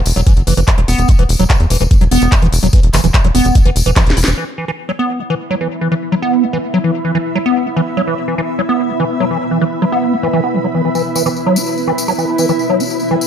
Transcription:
0.06 analog synth bass E1, open hi-hat, tambourine
0.16 analog synth bass E1, acid bass F#3, closed hi-hat, tambourine
0.27 acid bass E3, kick, closed hi-hat, tambourine
0.37 analog synth bass F#1, closed hi-hat
0.47 analog synth bass F#1, acid bass E3, open hi-hat, tambourine
0.57 analog synth bass F#1, acid bass E3, closed hi-hat, tambourine
0.67 kick, clap, closed hi-hat, tambourine
0.78 analog synth bass E1, acid bass F#3, closed hi-hat
0.88 analog synth bass E1, acid bass B3, open hi-hat, tambourine
0.98 analog synth bass E1, closed hi-hat, tambourine
1.08 acid bass F#3, kick, closed hi-hat, tambourine
1.19 analog synth bass E1, acid bass E3, closed hi-hat
1.29 analog synth bass E1, open hi-hat, tambourine
1.39 analog synth bass E1, acid bass F#3, closed hi-hat, tambourine
1.50 acid bass E3, kick, clap, closed hi-hat, tambourine
1.60 analog synth bass E2, closed hi-hat
1.70 analog synth bass E1, acid bass E3, open hi-hat, tambourine
1.81 analog synth bass E1, acid bass E3, closed hi-hat, tambourine
1.91 kick, closed hi-hat, tambourine
2.01 analog synth bass E1, acid bass F#3, closed hi-hat
2.11 analog synth bass E1, acid bass B3, open hi-hat, tambourine
2.21 analog synth bass E1, closed hi-hat, tambourine
2.32 acid bass F#3, kick, clap, closed hi-hat, tambourine
2.42 analog synth bass E1, acid bass E3, closed hi-hat
2.53 analog synth bass E1, open hi-hat, tambourine
2.63 analog synth bass E1, acid bass F#3, closed hi-hat, tambourine
2.73 acid bass E3, kick, closed hi-hat, tambourine
2.83 analog synth bass E1, closed hi-hat
2.93 analog synth bass F#1, acid bass E3, clap, open hi-hat, tambourine
3.04 analog synth bass E1, acid bass E3, closed hi-hat, tambourine
3.14 kick, clap, closed hi-hat
3.24 analog synth bass E1, acid bass F#3, closed hi-hat
3.35 analog synth bass E1, acid bass B3, open hi-hat, tambourine
3.45 analog synth bass E1, closed hi-hat, tambourine
3.55 acid bass F#3, kick, closed hi-hat, tambourine
3.66 analog synth bass F#1, acid bass E3, closed hi-hat
3.76 analog synth bass E1, open hi-hat, tambourine
3.86 analog synth bass E1, acid bass E3, closed hi-hat, tambourine
3.96 acid bass E3, kick, snare, clap, closed hi-hat
4.07 analog synth bass E1, snare, closed hi-hat
4.17 analog synth bass E1, acid bass E4, open hi-hat, tambourine
4.24 analog synth bass E1, acid bass E3, snare, closed hi-hat, tambourine
4.37 acid bass E3, ambient pad B3
4.54 ambient pad E4
4.58 acid bass E3
4.67 acid bass E3, ambient pad B5
4.71 ambient pad E5
4.89 acid bass F#3
4.99 acid bass B3
5.20 acid bass F#3
5.30 acid bass E3
5.51 acid bass F#3
5.61 acid bass E3
5.81 acid bass E3
5.92 acid bass E3
6.12 acid bass F#3
6.22 acid bass B3
6.43 acid bass F#3
6.53 acid bass E3
6.74 acid bass F#3
6.84 acid bass E3
7.05 acid bass E3
7.15 acid bass E3
7.35 acid bass F#3
7.46 acid bass B3
7.66 acid bass F#3
7.77 acid bass E3
7.97 acid bass F#3
8.07 acid bass E3
8.28 acid bass E3
8.38 acid bass E3
8.59 acid bass F#3
8.69 acid bass B3
8.90 acid bass F#3
9.00 acid bass E3
9.20 acid bass F#3
9.31 acid bass E3
9.51 acid bass E3
9.61 acid bass E3
9.82 acid bass F#3
9.92 acid bass B3
10.13 acid bass F#3
10.23 acid bass E3
10.33 acid bass E3
10.44 acid bass B3
10.54 acid bass E3
10.64 acid bass F#3
10.74 acid bass E3
10.85 acid bass E3
10.95 acid bass E3, tambourine
11.15 acid bass E3, tambourine
11.26 acid bass E3, tambourine
11.36 tambourine
11.46 acid bass F#3
11.56 acid bass F#4, tambourine
11.66 tambourine
11.77 acid bass F#3, tambourine
11.88 acid bass E3
11.98 tambourine
12.08 acid bass F#3, tambourine
12.18 acid bass E3, tambourine
12.38 acid bass E3, tambourine
12.49 acid bass E3, tambourine
12.59 tambourine
12.70 acid bass F#3
12.80 acid bass F#4, ambient pad F#5, tambourine
12.90 tambourine
13.00 acid bass F#3, tambourine
13.11 acid bass E3
13.21 tambourine

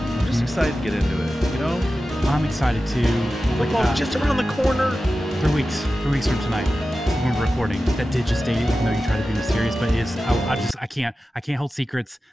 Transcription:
Already playing: fingered electric bass G1, lead electric guitar D#4
0.07 overdriven electric guitar D#2 A#2, snare, ride
0.20 fingered electric bass A#1, overdriven electric guitar D#2 A#2, kick, snare, ride
0.47 overdriven electric guitar D#2 A#2, snare, ride
0.61 fingered electric bass A#1, overdriven electric guitar D#2 C3, kick, snare, ride
0.87 fingered electric bass C2, overdriven electric guitar D#2 A#2, snare, ride
1.01 fingered electric bass D#2, overdriven electric guitar D#2 A#2, lead electric guitar A#4, kick, snare, ride
1.28 overdriven electric guitar D#2 A#2, snare, ride
1.41 fingered electric bass C#2, overdriven electric guitar D#2 C3, kick, snare, ride
1.56 lead electric guitar G4
1.68 overdriven electric guitar D#2 A#2, lead electric guitar A#4, snare, ride
1.82 fingered electric bass C2, overdriven electric guitar D#2 A#2, lead electric guitar G4, kick, snare, ride
1.97 lead electric guitar F4
2.09 fingered electric bass C#2, overdriven electric guitar D#2 A#2, lead electric guitar D#4, snare, ride
2.22 fingered electric bass G1, overdriven electric guitar D#2 C3, kick, snare, ride
2.49 overdriven electric guitar D#2 A#2, snare, ride
2.63 fingered electric bass G#1, overdriven electric guitar G#2 D#3, kick, snare, ride
2.90 overdriven electric guitar G#2 D#3, snare, ride
3.02 fingered electric bass C2, overdriven electric guitar G#2 F3, lead electric guitar D#4 C5, kick, snare, ride
3.18 lead electric guitar D#4 C5
3.30 overdriven electric guitar G#2 D#3, lead electric guitar D#4 C5, snare, ride
3.43 fingered electric bass D#2, overdriven electric guitar G#2 D#3, lead electric guitar F#4 A#4, kick, snare, ride
3.60 lead electric guitar F#4 A#4
3.70 overdriven electric guitar G#2 D#3, lead electric guitar F#4 A#4, snare, ride
3.83 fingered electric bass D#2, overdriven electric guitar G#2 F3, lead electric guitar C4 G#4, kick, snare, ride
4.00 lead electric guitar C4 G#4
4.10 fingered electric bass F2, overdriven electric guitar G#2 D#3, lead electric guitar C4 G#4, snare, ride
4.24 fingered electric bass G#2, overdriven electric guitar G#2 D#3, lead electric guitar G#4, kick, snare, ride
4.50 overdriven electric guitar G#2 D#3, snare, ride
4.64 fingered electric bass F#2, overdriven electric guitar G#2 F3, lead electric guitar D#4 C5, kick, snare, ride
4.76 lead electric guitar D#4 C5
4.91 overdriven electric guitar G#2 D#3, lead electric guitar D#4 C5, snare, ride
5.03 fingered electric bass F2, overdriven electric guitar G#2 D#3, lead electric guitar F#4 A#4, kick, snare, ride
5.18 lead electric guitar F#4 A#4
5.31 fingered electric bass F#2, overdriven electric guitar G#2 D#3, lead electric guitar F#4 A#4, snare, ride
5.45 fingered electric bass D#2, overdriven electric guitar G#2 F3, lead electric guitar C4 G#4, kick, snare, ride
5.58 lead electric guitar C4 G#4
5.72 overdriven electric guitar G#2 D#3, lead electric guitar C4 G#4, snare, ride
5.85 fingered electric bass G#1, overdriven electric guitar G#2 D#3, lead electric guitar G#4, kick, snare, ride
6.12 overdriven electric guitar G#2 D#3, snare, ride
6.25 fingered electric bass B1, overdriven electric guitar G#2 F3, lead electric guitar G#4, kick, snare, ride
6.51 overdriven electric guitar G#2 D#3, upright piano F#3 A#3 B3 D#4 G#4, lead electric guitar F4, snare, ride
6.66 fingered electric bass D#2, overdriven electric guitar G#2 D#3, lead electric guitar G#4, kick, snare, ride
6.81 lead electric guitar D#5
6.92 overdriven electric guitar G#2 D#3, lead electric guitar F5, snare, ride
7.06 fingered electric bass D#2, overdriven electric guitar G#2 F3, lead electric guitar F#5, kick, snare, ride
7.33 fingered electric bass C#2, overdriven electric guitar G#2 D#3, snare, ride
7.46 fingered electric bass D#1, overdriven electric guitar D#2 A#2, kick, snare, ride
7.73 overdriven electric guitar D#2 A#2, snare, ride
7.86 fingered electric bass C#2, overdriven electric guitar D#2 C3, kick, snare, ride
8.13 overdriven electric guitar D#2 A#2, snare, ride
8.27 fingered electric bass C2, overdriven electric guitar D#2 A#2, lead electric guitar C#5, kick, snare, ride
8.41 lead electric guitar D#5
8.54 fingered electric bass C#2, overdriven electric guitar D#2 A#2, lead electric guitar F#5, snare, ride
8.68 fingered electric bass A#1, overdriven electric guitar D#2 C3, upright piano F3 A#3 C#4 D#4 G4, kick, snare, ride
8.94 overdriven electric guitar D#2 A#2, snare, ride
9.08 fingered electric bass A#1, overdriven electric guitar A#2 F3, lead electric guitar C#5, kick, snare, ride
9.24 lead electric guitar A#4
9.35 overdriven electric guitar A#2 F3, lead electric guitar C#5, snare, ride
9.49 fingered electric bass D2, overdriven electric guitar A#2 G3, lead electric guitar D5, kick, snare, ride
9.76 overdriven electric guitar A#2 F3, snare, ride
9.89 fingered electric bass F2, overdriven electric guitar A#2 F3, kick, snare, ride
10.16 overdriven electric guitar A#2 F3, lead electric guitar F5, snare, ride
10.29 fingered electric bass F2, overdriven electric guitar A#2 G3, upright piano F3 A#3 C4 D4 G#4, kick, snare, ride
10.56 fingered electric bass G2, overdriven electric guitar A#2 F3, snare, ride

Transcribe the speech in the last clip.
I'm just Mhm. excited to get into it. You know, I'm excited too. My, like, football's uh, just around the corner. three weeks, three weeks from tonight when we're recording. That did just date it, even though you try to be mysterious. But is I, I just I can't I can't hold secrets.